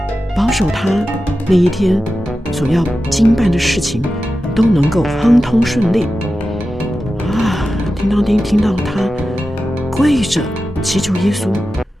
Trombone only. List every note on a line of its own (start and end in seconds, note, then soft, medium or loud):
1.88 2.24 A2 loud
2.27 2.36 B2 medium
2.46 2.65 D3 medium
2.67 2.85 B2 medium
2.87 2.95 B2 medium
3.06 4.20 C#3 medium
5.04 5.46 D3 loud
5.44 5.63 B2 loud
5.63 5.81 B2 medium
5.83 6.20 A2 medium
6.24 6.65 G#2 medium
6.64 7.04 B2 medium
7.03 7.41 G#2 medium
8.21 8.61 A2 medium
8.59 8.77 B2 loud
8.78 8.96 D3 medium
8.98 9.40 B2 loud
9.38 10.57 C3 medium
11.39 11.74 A2 medium
11.77 11.83 B2 loud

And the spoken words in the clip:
保守他那一天所要经办的事情都能够亨通顺利。啊，叮当叮听到他跪着祈求耶稣，